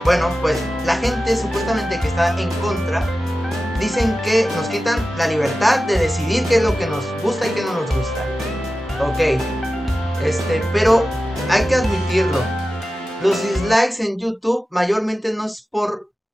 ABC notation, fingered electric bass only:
X:1
M:4/4
L:1/8
Q:1/4=122
K:Flyd
V:1 name="Fingered electric bass" clef=bass
C,,4 C,,4 | F,,3 F,,4 z | G,,4 G,,4 | F,,3 G,,4 z |
C,,4 C,,4 | F,,3 F,, C,, C,, D,, E,, | F,,4 z3 F, |]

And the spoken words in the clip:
Bueno, pues la gente supuestamente que está en contra dicen que nos quitan la libertad de decidir qué es lo que nos gusta y qué no nos gusta. Ok. Este, pero hay que admitirlo. Los dislikes en YouTube mayormente no es por